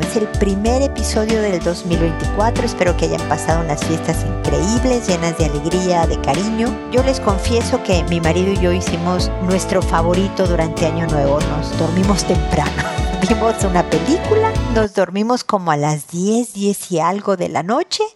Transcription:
Already playing: upright bass D2, upright piano D3 A3 D4 F#4 D5, analog synth pad A4 D5 F#5 D6
0.02 upright piano A3 D4 F#4 D5, snare, closed hi-hat
0.34 upright bass D2, kick, closed hi-hat
0.49 closed hi-hat
0.66 upright bass D2, upright piano A3 D4 F#4 D5, closed hi-hat
0.97 upright bass D2, upright piano A3 D4 F#4 D5, closed hi-hat
1.14 snare
1.28 upright bass D2, upright piano A3 D4 F#4 E5, snare, closed hi-hat
1.61 upright bass D2, open hi-hat
1.92 upright bass G1, upright piano G2 A3 D4 G4 D5, steel-string acoustic guitar G3 B3 D4 G4, analog synth pad B4 G5, kick, closed hi-hat
1.98 upright piano B3
2.23 steel-string acoustic guitar B3 D4 G4, kick, closed hi-hat
2.40 upright bass G1, closed hi-hat
2.54 steel-string acoustic guitar G3 B3 D4 G4, upright piano B3 D4 G4 A4, snare, closed hi-hat
2.86 upright bass G1, steel-string acoustic guitar B3 D4 G4, kick, closed hi-hat
3.03 closed hi-hat
3.18 upright bass G1, steel-string acoustic guitar G3 B3 D4 G4, upright piano B3 D4 G4 D5, closed hi-hat
3.49 upright bass G1, upright piano B3 D4 G4 E5, steel-string acoustic guitar B3 D4 G4, kick, closed hi-hat
3.81 upright bass G1, steel-string acoustic guitar G3 B3 D4 G4, upright piano B3 D4 G4 D5, snare, closed hi-hat
4.13 upright bass G1, steel-string acoustic guitar B3 D4 G4, closed hi-hat
4.44 upright bass D2, upright piano D3 A3 D4 F#4 D5, steel-string acoustic guitar D3 F#3 A3 D4 A4, analog synth pad A4 F#5, kick, closed hi-hat
4.76 steel-string acoustic guitar A3 D4 A4, kick, closed hi-hat
4.93 upright bass D2, closed hi-hat
5.07 steel-string acoustic guitar F#3 A3 D4 A4, upright piano A3 D4 F#4 B4, snare, closed hi-hat
5.40 upright bass D2, steel-string acoustic guitar A3 D4 A4, kick, closed hi-hat
5.55 closed hi-hat
5.70 upright bass D2, steel-string acoustic guitar D3 F#3 A3 D4 A4, upright piano A3 D4 F#4 D5, closed hi-hat
6.02 upright bass D2, upright piano A3 D4 F#4 D5, steel-string acoustic guitar A3 D4 A4, kick, closed hi-hat
6.33 upright bass D2, steel-string acoustic guitar F#3 A3 D4 A4, upright piano A3 D4 F#4 D5, snare, closed hi-hat
6.65 upright bass D2, steel-string acoustic guitar A3 D4 A4, closed hi-hat
6.96 upright bass F2, steel-string acoustic guitar F3 C4 F4 A4, upright piano A3 C4 F4 C5, analog synth pad F4 C5 C6, kick, closed hi-hat
7.29 steel-string acoustic guitar C4 F4 A4, kick, closed hi-hat
7.45 upright bass F2, closed hi-hat
7.60 steel-string acoustic guitar F3 C4 F4 A4, upright piano A3 C4 F4 A4, snare, closed hi-hat
7.92 upright bass F2, steel-string acoustic guitar C4 F4 A4, kick, closed hi-hat
8.07 closed hi-hat
8.23 upright bass F2, steel-string acoustic guitar F3 C4 F4 A4, closed hi-hat
8.40 upright piano C5 F5
8.55 upright bass F2, steel-string acoustic guitar C4 F4 A4, upright piano E5 A5, kick, closed hi-hat
8.87 upright bass F2, steel-string acoustic guitar F3 C4 F4 A4, upright piano D5 G5, snare, closed hi-hat
9.03 upright piano C5 F5
9.18 upright bass A1, upright piano A2 A3 C#4 E4 C#5, steel-string acoustic guitar A3 C#4 E4 A4, analog synth pad E5 C#6, kick, closed hi-hat
9.49 steel-string acoustic guitar A2 E3 A3 C#4 E4 A4, closed hi-hat
9.81 steel-string acoustic guitar A3 C#4 E4 A4, kick, closed hi-hat
9.98 upright bass A1, closed hi-hat
10.13 upright piano A3 C#4 E4 C#5, steel-string acoustic guitar A3 C#4 E4 A4, snare, closed hi-hat
10.45 upright bass A1, steel-string acoustic guitar A3 C#4 E4 A4, kick, closed hi-hat
10.61 closed hi-hat
10.76 upright bass A1, steel-string acoustic guitar A2 E3 A3 C#4 E4 A4, upright piano A3 C#4 E4 G4, closed hi-hat
11.08 upright bass A1, upright piano A3 C#4 E4 G4, steel-string acoustic guitar A3 C#4 E4 A4, closed hi-hat
11.25 snare
11.38 upright bass A1, steel-string acoustic guitar A3 C#4 E4 A4, upright piano A3 B3 C#4 E4 B4 C#5, snare, closed hi-hat
11.70 upright bass A1, upright piano D3 D5, steel-string acoustic guitar A3 C#4 E4 A4, open hi-hat
12.02 upright bass D2, steel-string acoustic guitar D3 E3 A3 F#4 A4, upright piano E3 F#3 D4, violin section F#4 F#5, analog synth pad A4 E5 F#5 A5, kick, crash, ride
12.35 steel-string acoustic guitar A3 F#4 A4, kick, ride
12.51 ride
12.66 steel-string acoustic guitar D3 E3 A3 F#4 A4, snare, ride
12.97 upright bass D2, upright piano E3 F#3 D4, steel-string acoustic guitar A3 F#4 A4, kick, ride
13.13 ride
13.28 upright bass D2, steel-string acoustic guitar E3 A3 F#4, upright piano E4 E5, ride
13.32 steel-string acoustic guitar A4
13.59 upright bass D2, upright piano D4 D5, steel-string acoustic guitar F#4 A4, kick, ride
13.64 steel-string acoustic guitar A3
13.91 upright bass C#2, steel-string acoustic guitar D3 E3 A3 F#4 A4, upright piano B3 B4, violin section E4 E5, snare, ride
14.23 upright bass G1, steel-string acoustic guitar A3 F#4 A4, upright piano C#4 C#5, ride
14.55 upright bass A1, upright piano B2 A3 B3, steel-string acoustic guitar A3 C#4 E4 B4, violin section A4 A5, analog synth pad B5 C#6, kick, ride

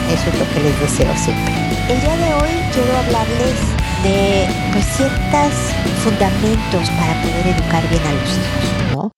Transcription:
Already playing: distorted electric guitar B1 F#2 B2, lead electric guitar B3 D5
0.00 picked electric bass B1, distorted electric guitar F#2
0.15 picked electric bass B0, distorted electric guitar B1 F#2 B2, lead electric guitar C#4 E5
0.24 distorted electric guitar B1 F#2
0.33 picked electric bass A1, distorted electric guitar B1 F#2, lead electric guitar B3 D5, snare, open hi-hat
0.50 distorted electric guitar B1 F#2
0.59 distorted electric guitar B1 F#2
0.67 picked electric bass B0, distorted electric guitar B1 F#2 B2, open hi-hat
0.84 picked electric bass A1, distorted electric guitar B1 F#2
0.94 distorted electric guitar B1 F#2
1.01 picked electric bass A1, distorted electric guitar A2 E3 A3, lead electric guitar E4 A5, kick, open hi-hat
1.19 distorted electric guitar A2 E3
1.29 distorted electric guitar A2 E3, lead electric guitar E4 G5
1.36 picked electric bass A1, distorted electric guitar A2 E3, open hi-hat
1.53 picked electric bass A1, distorted electric guitar A2 E3 A3, lead electric guitar D4 F#5, snare
1.63 distorted electric guitar A2 E3
1.70 picked electric bass G1, distorted electric guitar A2 E3, lead electric guitar C#4 F#5, snare, open hi-hat
1.88 distorted electric guitar A2 E3
1.96 distorted electric guitar A2 E3
2.05 picked electric bass A1, distorted electric guitar A2 E3 A3, lead electric guitar C#4 E5, kick, open hi-hat
2.22 picked electric bass G1, distorted electric guitar A2 E3, lead electric guitar D4
2.26 lead electric guitar F#5
2.32 distorted electric guitar A2 E3
2.40 picked electric bass D1, distorted electric guitar D2 A2 D3, lead electric guitar D4 F#5, kick, open hi-hat
2.58 distorted electric guitar D2 A2
2.66 distorted electric guitar D2 A2, lead electric guitar B3
2.70 lead electric guitar D5
2.75 picked electric bass D2, distorted electric guitar D2 A2, open hi-hat
2.92 picked electric bass D1, distorted electric guitar D2 A2 D3, lead electric guitar C#4, snare
2.96 lead electric guitar E5
3.02 distorted electric guitar D2 A2
3.08 picked electric bass B0, distorted electric guitar D2 A2, lead electric guitar A3 D5, snare, open hi-hat
3.27 distorted electric guitar D2 A2
3.35 distorted electric guitar D2 A2
3.44 picked electric bass D1, distorted electric guitar D2 A2 D3, lead electric guitar G#3 C#5, snare
3.62 picked electric bass A1, distorted electric guitar D2 A2, floor tom
3.70 distorted electric guitar D2 A2
3.79 picked electric bass B0, distorted electric guitar B1 F#2 B2, lead electric guitar F#4 A5, kick, open hi-hat, crash
3.96 distorted electric guitar B1 F#2
4.05 distorted electric guitar B1 F#2, lead electric guitar E4 G5
4.13 picked electric bass B1, distorted electric guitar B1 F#2, open hi-hat
4.30 picked electric bass B0, distorted electric guitar B1 F#2 B2, lead electric guitar D4 F#5
4.40 distorted electric guitar B1 F#2
4.48 picked electric bass A1, distorted electric guitar B1 F#2, lead electric guitar D4 F#5, snare, open hi-hat
4.66 distorted electric guitar B1 F#2
4.75 distorted electric guitar B1 F#2
4.82 picked electric bass B0, distorted electric guitar B1 F#2 B2, lead electric guitar B3 E5, kick, open hi-hat
4.99 picked electric bass A1, distorted electric guitar B1 F#2, lead electric guitar D4 F#5
5.09 distorted electric guitar B1 F#2
5.17 picked electric bass B0, distorted electric guitar B1 F#2 B2, lead electric guitar D4 F#5, kick, open hi-hat
5.35 distorted electric guitar B1 F#2
5.42 distorted electric guitar B1 F#2, lead electric guitar B3 D5
5.51 distorted electric guitar B1 F#2, picked electric bass B1, open hi-hat
5.68 picked electric bass B0, distorted electric guitar B1 F#2 B2, lead electric guitar C#4 E5, snare
5.78 distorted electric guitar B1 F#2
5.85 picked electric bass A1, distorted electric guitar B1 F#2, lead electric guitar B3 D5, snare, open hi-hat
6.03 distorted electric guitar B1 F#2
6.11 distorted electric guitar B1 F#2
6.20 picked electric bass B0, distorted electric guitar B1 F#2 B2, open hi-hat
6.38 picked electric bass B0, distorted electric guitar B1 F#2
6.46 distorted electric guitar B1 F#2
6.54 picked electric bass A1, distorted electric guitar A2 E3 A3, lead electric guitar E4 A5, kick, open hi-hat
6.72 distorted electric guitar A2 E3
6.80 distorted electric guitar A2 E3, lead electric guitar E4 G5
6.88 picked electric bass A1, distorted electric guitar A2 E3, open hi-hat
7.06 picked electric bass A1, distorted electric guitar A2 E3 A3, lead electric guitar D4 F#5
7.15 distorted electric guitar A2 E3
7.22 picked electric bass G1, distorted electric guitar A2 E3, lead electric guitar C#4, snare, open hi-hat
7.26 lead electric guitar F#5
7.41 distorted electric guitar A2 E3
7.50 distorted electric guitar A2 E3
7.57 picked electric bass A1, distorted electric guitar A2 E3, lead electric guitar C#4 E5, kick, open hi-hat
7.61 distorted electric guitar A3, lead electric guitar C#4
7.69 lead electric guitar E5
7.76 picked electric bass A1, distorted electric guitar A2 E3
7.84 distorted electric guitar A2 E3
7.92 picked electric bass B0, distorted electric guitar B1 F#2 B2, lead electric guitar B3 D5, kick, open hi-hat
8.10 distorted electric guitar B1 F#2
8.19 distorted electric guitar B1 F#2
8.26 distorted electric guitar B1 F#2, picked electric bass B1, open hi-hat
8.44 picked electric bass B0, distorted electric guitar B1 F#2 B2
8.53 distorted electric guitar B1 F#2
8.62 picked electric bass A1, distorted electric guitar B1 F#2, snare
8.79 distorted electric guitar B1 F#2, high tom
8.89 distorted electric guitar B1 F#2

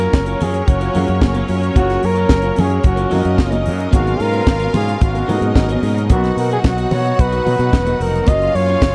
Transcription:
Already playing: grand piano F#3 A#3 C#4 F4 A#4, pipe organ F#3 C#4 A#4, string section C#4 C#5, flugelhorn A#4
0.00 clean electric guitar C#4 F4 C#5, closed hi-hat
0.12 fingered electric bass F#1, muted clean electric guitar stroke, kick, snare, high conga
0.26 clean electric guitar C#4 F4 A#4, closed hi-hat
0.39 fingered electric bass F#2, clean electric guitar C#4 F4 A#4, flugelhorn G#4, open hi-hat, muted conga, low conga
0.54 muted clean electric guitar stroke, closed hi-hat
0.67 fingered electric bass F#1, flugelhorn F#4, muted clean electric guitar stroke, kick, closed hi-hat
0.80 clean electric guitar C#4 F4 A#4, closed hi-hat
0.94 fingered electric bass F#2, grand piano F#3 A#3 C#4 G#4 F5, clean electric guitar C#4 F4 A#4, open hi-hat, muted conga, low conga
1.07 fingered electric bass F#2, muted clean electric guitar stroke, closed hi-hat
1.21 fingered electric bass F#1, muted clean electric guitar stroke, kick, snare, high conga
1.33 clean electric guitar C#4 F4 A#4, closed hi-hat, high conga
1.47 fingered electric bass F#2, clean electric guitar C#4 F4 A#4, open hi-hat
1.61 muted clean electric guitar stroke, closed hi-hat
1.75 fingered electric bass F#1, grand piano F#3 A#3 C#4 F4 G#4, clean electric guitar C#4 F4 A#4, flugelhorn F#4, kick, closed hi-hat, muted conga
1.84 grand piano A#4
1.90 snare, closed hi-hat
2.02 fingered electric bass F#2, flugelhorn A#4, muted clean electric guitar stroke, open hi-hat
2.15 clean electric guitar C#4 F4 A#4, closed hi-hat
2.29 fingered electric bass F#1, muted clean electric guitar stroke, kick, snare, high conga
2.42 clean electric guitar C#4 F4 A#4, closed hi-hat
2.56 fingered electric bass F#2, clean electric guitar C#4 F4 A#4, flugelhorn G#4, open hi-hat, muted conga, low conga
2.70 muted clean electric guitar stroke, closed hi-hat
2.84 fingered electric bass F#1, flugelhorn F#4, muted clean electric guitar stroke, kick, closed hi-hat
2.96 clean electric guitar C#4 F4 A#4, closed hi-hat
3.10 fingered electric bass F#2, grand piano F#3 A#3 C#4 A#4 F5, clean electric guitar C#4 F4 A#4, string section D#4 D#5, open hi-hat
3.14 muted conga, low conga
3.24 fingered electric bass F#2, muted clean electric guitar stroke, closed hi-hat
3.38 fingered electric bass F#1, kick, snare, high conga
3.51 clean electric guitar C#4 F4 A#4, closed hi-hat, high conga
3.64 fingered electric bass F#2, muted clean electric guitar stroke, open hi-hat
3.79 muted clean electric guitar stroke, closed hi-hat
3.91 fingered electric bass G#1, pipe organ B2, grand piano F#3 A#3 B3 D#4 G#4, clean electric guitar B3 F#4 A#4, string section F4 F5, flugelhorn F#4, kick, closed hi-hat, muted conga
4.07 closed hi-hat
4.19 fingered electric bass G#2, flugelhorn A#4, muted clean electric guitar stroke, open hi-hat
4.32 clean electric guitar B3 F#4 B4, closed hi-hat
4.47 fingered electric bass G#1, muted clean electric guitar stroke, kick, snare, high conga
4.59 clean electric guitar B3 F#4 A#4, closed hi-hat
4.74 fingered electric bass G#2, clean electric guitar B3 F#4 A#4, flugelhorn G#4, open hi-hat, muted conga, low conga
4.87 muted clean electric guitar stroke, closed hi-hat
5.01 fingered electric bass G#1, flugelhorn F#4, muted clean electric guitar stroke, kick, closed hi-hat
5.15 clean electric guitar B3 F#4 A#4, closed hi-hat
5.28 fingered electric bass G#2, grand piano F#3 A#3 B3 D#4 G#4, clean electric guitar B3 F#4 A#4, string section D#4 D#5, open hi-hat, muted conga, low conga
5.41 fingered electric bass G#2, muted clean electric guitar stroke, closed hi-hat
5.55 fingered electric bass G#1, muted clean electric guitar stroke, kick, snare, high conga
5.69 clean electric guitar B3 F#4 A#4, closed hi-hat, high conga
5.83 fingered electric bass G#2, clean electric guitar B3 F#4 A#4, open hi-hat
5.96 muted clean electric guitar stroke, closed hi-hat
6.09 fingered electric bass B1, grand piano F#3 A#3 B3 C#4 A#4, pipe organ F#3 D#4, clean electric guitar F#4 A#4 D#5, string section F#4 F#5, flugelhorn F#4, kick, closed hi-hat, muted conga
6.17 grand piano D#4
6.24 snare, closed hi-hat
6.37 fingered electric bass B2, flugelhorn A#4, muted clean electric guitar stroke, open hi-hat
6.50 clean electric guitar F#4 A#4 D#5, flugelhorn G#4, closed hi-hat
6.64 fingered electric bass B1, flugelhorn F#4, muted clean electric guitar stroke, kick, snare, high conga
6.77 clean electric guitar F#4 A#4 D#5, closed hi-hat
6.91 fingered electric bass B2, clean electric guitar F#4 A#4 D#5, flugelhorn C#5, open hi-hat, muted conga, low conga
7.05 muted clean electric guitar stroke, closed hi-hat
7.19 fingered electric bass B1, flugelhorn B4, muted clean electric guitar stroke, kick, closed hi-hat
7.31 clean electric guitar F#4 A#4 D#5, closed hi-hat
7.45 fingered electric bass B2, grand piano F#3 B3 D#4 B4, clean electric guitar F#4 A#4 D#5, open hi-hat, low conga
7.59 fingered electric bass B2, muted clean electric guitar stroke, closed hi-hat
7.73 fingered electric bass E1, muted clean electric guitar stroke, kick, snare, high conga
7.86 clean electric guitar F#4 A#4 D#5, closed hi-hat, high conga
8.00 fingered electric bass F1, flugelhorn A#4, muted clean electric guitar stroke, open hi-hat
8.13 muted clean electric guitar stroke, closed hi-hat
8.27 fingered electric bass F#1, grand piano F#3 A#3 C#4 F4 A#4, pipe organ C#4 F4, clean electric guitar C#4 F4 A#4, string section F4 F5, flugelhorn D#5, kick, closed hi-hat, muted conga
8.42 closed hi-hat
8.55 fingered electric bass F#2, flugelhorn C#5, muted clean electric guitar stroke, open hi-hat
8.68 clean electric guitar C#4 F4 C#5, closed hi-hat
8.82 fingered electric bass F#1, muted clean electric guitar stroke, kick, snare, high conga

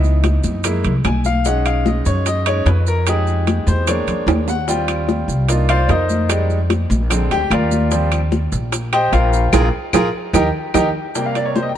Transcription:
Already playing: upright bass C#2, grand piano E3 B3 D#4
0.04 high bongo, high conga, maracas
0.24 high bongo, high conga, high timbale, maracas
0.44 upright bass F#2, high bongo, high conga, maracas
0.64 grand piano G#3 A#3 E4, high bongo, high conga, low conga, high timbale, claves, maracas
0.84 upright bass C2, high conga, low conga, high timbale, maracas
1.04 upright bass B1, grand piano G#5, high bongo, low bongo, high conga, high timbale, low timbale, claves, maracas
1.25 grand piano F5, high bongo, high conga, maracas
1.45 grand piano G#3 C#4 D#4 F#5, high bongo, high conga, maracas
1.65 grand piano F5, high bongo, high conga, high timbale, claves, maracas
1.86 grand piano D#5, high bongo, high conga, maracas
2.06 upright bass F#2, grand piano C#5, maracas
2.26 grand piano D#5, high bongo, high conga, high timbale, maracas
2.46 grand piano G#3 C#4 D#4 C#5, high bongo, high conga, high timbale, claves, maracas
2.66 upright bass F2, grand piano B4, high bongo, low bongo, high conga, high timbale, low timbale, maracas
2.87 grand piano A#4, high bongo, maracas
3.07 grand piano G#3 D#4 G4 G#4, high bongo, high conga, high timbale, claves, maracas
3.27 high bongo, high conga, maracas
3.47 high bongo, high conga, high timbale, maracas
3.67 upright bass E2, grand piano C5, high bongo, high conga, maracas
3.87 grand piano G#3 A#3 D4 C#5, high bongo, high conga, low conga, high timbale, claves, maracas
4.07 upright bass E2, high conga, low conga, high timbale, maracas
4.27 upright bass D#2, high bongo, low bongo, high conga, high timbale, claves, maracas
4.48 grand piano F#5, high bongo, high conga, low timbale, maracas
4.68 grand piano G3 C4 F4 G5, high bongo, high conga, maracas
4.88 high bongo, high conga, high timbale, claves, maracas
5.09 high bongo, high conga, maracas
5.28 upright bass C2, maracas
5.49 grand piano A#3 D4 D#4 F4, high bongo, high conga, high timbale, maracas
5.69 grand piano F4 C5 D5 F5, high bongo, high conga, high timbale, claves, maracas
5.85 upright bass F2, grand piano D5, high conga, high timbale, low timbale
5.90 grand piano D#4 A#4 C5 D#5, high bongo, low bongo, maracas
6.09 high bongo, high conga, maracas
6.29 grand piano G3 G#3 D#4, high bongo, high conga, high timbale, claves, maracas
6.50 high bongo, high conga, maracas
6.70 high bongo, high conga, high timbale, maracas
6.90 upright bass A#1, high bongo, high conga, maracas
7.10 grand piano D3 G#3 C4, high bongo, high conga, low conga, high timbale, claves, maracas
7.31 upright bass D2, grand piano G4 G5, high conga, high timbale, maracas
7.50 upright bass D#2, grand piano F4 A#4 D5 F5, high bongo, low bongo, high conga, high timbale, claves, maracas
7.71 high bongo, high conga, maracas
7.91 grand piano F3 G3 C4, high bongo, high conga, maracas
8.12 high bongo, high conga, high timbale, claves, maracas
8.32 high bongo, high conga, maracas
8.52 upright bass A#1, maracas
8.72 high bongo, high conga, high timbale, maracas
8.92 grand piano G4 C5 D#5 G5, high bongo, high conga, high timbale, claves, maracas
9.13 upright bass A#1, grand piano F4 A#4 C5 F5, high bongo, low bongo, high conga, high timbale, maracas
9.33 high bongo, maracas
9.53 upright bass A#1, grand piano F4 G#4 A#4, high bongo, low conga, high timbale, claves, maracas
9.93 upright bass A#1, grand piano F4 G#4 A#4, high bongo, low conga, high timbale, claves, maracas
10.33 upright bass D#2, grand piano D#4 G4 A#4, high bongo, low conga, high timbale, claves, maracas
10.74 upright bass D#2, grand piano D#4 G4 A#4, high bongo, low conga, high timbale, claves, maracas
11.15 grand piano C3 G3 A#3 G5, high bongo, high conga, maracas
11.26 grand piano F5
11.35 grand piano D5, high bongo, high conga, high timbale, maracas
11.46 grand piano C#5
11.56 grand piano C5, high bongo, high conga, maracas
11.62 grand piano D#5
11.69 grand piano G5

